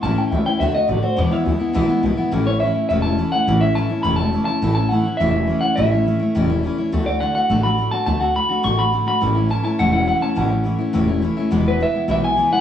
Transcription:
0.03 A1 A2 E3 A3 C#4 E4 A5
0.17 A3 C#4 E4 G5, muted upright bass stroke
0.31 C#2 E3 A3 C#4 E4 E5
0.46 A3 C#4 E4 G5, muted upright bass stroke
0.60 D2 D3 A3 D4 F#4 E5
0.74 A3 D4 F#4 D#5, muted upright bass stroke
0.88 A1 D3 A3 D4 F#4 D5
1.02 A3 D4 F#4 C5, muted upright bass stroke
1.16 E2 B2 E3 G#3 B3 E4 D5
1.31 E3 G#3 B3 E4 E5, muted upright bass stroke
1.45 D2 E3 G#3 B3 E4
1.59 E3 G#3 B3 E4, muted upright bass stroke
1.73 C#2 E2 B2 E3 G#3 B3 E4
1.88 E3 G#3 B3 E4, muted upright bass stroke
2.03 B1 E3 G#3 B3 E4
2.17 E3 G#3 B3 E4, muted upright bass stroke
2.31 A1 A2 E3 A3 C#4 E4
2.46 A3 C#4 E4 C#5
2.60 E3 A3 C#4 E4 E5
2.74 A3 C#4 E4, muted upright bass stroke
2.89 E1 A2 E3 A3 C#4 E4 E5
3.02 C#4 E4 A5
3.07 A3
3.18 E3 A3 C#4 E4
3.32 A3 C#4 E4 F#5, muted upright bass stroke
3.47 A1 A2 E3 A3 C#4 E4
3.61 A3 C#4 E4 E5
3.75 E3 A3 C#4 E4 A5
3.89 A3 C#4 E4, muted upright bass stroke
4.03 E1 A2 E3 A3 C#4 E4 B5
4.16 E4 A5
4.20 A3 C#4
4.33 E3 A3 C#4 E4
4.45 C#4 E4 A5
4.50 A3
4.62 A1 A2 E3 A3 C#4 E4
4.75 C#4 E4 A5
4.79 A3
4.89 E3 A3 C#4 F#5
4.94 E4
5.05 A3 C#4 E4
5.17 E1 A2 E3 A3 E5
5.21 C#4 E4
5.31 C#4 E4 E5
5.36 A3
5.47 E3 A3 C#4 E4
5.61 C#4 E4 F#5
5.65 A3
5.76 A1 A2 E3 A3 C#4 E4 E5
5.91 A3 C#4 E4
6.06 E3 A3 C#4 E4
6.20 A3 C#4 E4, muted upright bass stroke
6.35 E1 A2 E3 A3 C#4 E4
6.44 D5
6.50 A3 C#4 E4
6.63 E3 A3 C#4 E4
6.78 A3 C#4 E4, muted upright bass stroke
6.92 D2 D3 A3 D4 F#4
7.06 A3 D4 F#4 D5
7.20 D3 A3 D4 F#4 F#5
7.35 A3 D4 F#4 F#5
7.50 A1 D3 A3 D4 F#4
7.63 A3 D4 F#4 B5
7.78 D3 A3 D4 F#4
7.91 A3 D4 F#4 A5, muted upright bass stroke
8.06 D2 D3 A3 D4 F#4 A5
8.20 A3 D4 F#4 F#5
8.35 D3 A3 D4 F#4 B5
8.49 A3 D4 F#4, muted upright bass stroke
8.63 A1 D3 A3 D4 F#4 C#6
8.77 A3 D4 F#4 B5
8.92 D3 A3 D4 F#4
9.07 A3 D4 F#4 B5, muted upright bass stroke
9.21 A1 A2 E3 A3 C#4 E4
9.35 A3 C#4 E4
9.49 E3 A3 C#4 E4 A5
9.63 A3 C#4 E4 A5, muted upright bass stroke
9.79 E1 A2 E3 A3 C#4 E4 F#5
9.92 A3 C#4 E4 F#5
10.06 E3 A3 C#4 E4 F#5
10.21 A3 C#4 E4 A5, muted upright bass stroke
10.35 A1 A2 E3 A3 C#4 E4 F#5
10.49 A3 C#4 E4
10.64 E3 A3 C#4 E4
10.79 A3 C#4 E4, muted upright bass stroke
10.93 E1 A2 E3 A3 C#4 E4
11.08 A3 C#4 E4
11.22 E3 A3 C#4 E4
11.37 A3 C#4 E4
11.51 E1 E2 B2 E3 G#3 B3 E4
11.66 E3 G#3 B3 E4 B4
11.80 E3 G#3 B3 E4 E5
11.94 E3 G#3 B3 E4, muted upright bass stroke
12.08 B1 E2 B2 E3 G#3 B3 E4 E5
12.22 E3 G#3 B3 E4 G#5
12.36 E3 G#3 B3 E4
12.51 E3 G#3 B3 E4 F#5, muted upright bass stroke

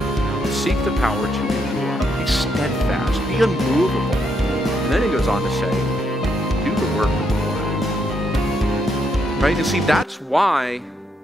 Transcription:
Already playing: C#3 G#3 C#4 F4 G#4 C5 F5 C6
0.17 G#2, kick
0.42 C#2 C#5, snare, open hi-hat
0.69 C#2 C#5, kick
0.97 G#2, kick, open hi-hat
1.22 C#2 A#4
1.48 C#2 C5, snare, open hi-hat
1.76 C#3
2.00 C2 C3 G3 A#3 D#4 A#4 D#5 F5 G5, kick, open hi-hat
2.04 C4 D#4
2.29 C2, kick
2.54 G1 D#5, snare, open hi-hat
2.80 A#1 D#5, kick
3.07 C2 C5, kick, open hi-hat
3.33 C2 A#4
3.59 C2 C5, snare, open hi-hat
3.88 C2
4.13 C2 C3 G3 A#3 C4 D#5 F5, kick, open hi-hat
4.17 D#4
4.39 G2, kick
4.65 C2 D#5, snare, open hi-hat
4.92 C2 D#5, kick
5.19 G2 C5, kick, open hi-hat
5.44 C2 A#4
5.70 C2 C5, snare, open hi-hat
5.98 C3
6.23 G#1 G#2 D#3 F#3 G#3 G#4 C5 D#5 F#5, kick, open hi-hat
6.27 C4 D#4
6.51 G#1, kick
6.77 D#2 A#4, snare, open hi-hat
7.03 F#1 D#5, kick
7.18 G#4
7.30 G#1 C5, kick, open hi-hat
7.56 G#1 A#4
7.82 G#1 C5, snare, open hi-hat
8.09 G#1 D#5
8.34 C#2 C#3 G#3 C#4 C5 F5, kick, open hi-hat
8.38 F4 C#5
8.61 G#2 C5, kick
8.88 C#2, snare, open hi-hat
9.13 C#2 C4 B4, kick
9.39 G1 G2 D3 F3 D4 G4 B5, kick, snare
9.43 G3 B3 F4
9.54 snare
9.67 G1 G4, snare
9.80 snare
9.92 G1 B4, snare

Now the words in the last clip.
but seek the power to endure. Be steadfast, be unmovable. And then he goes on to say, do the work of the Lord. Right? And see, that's why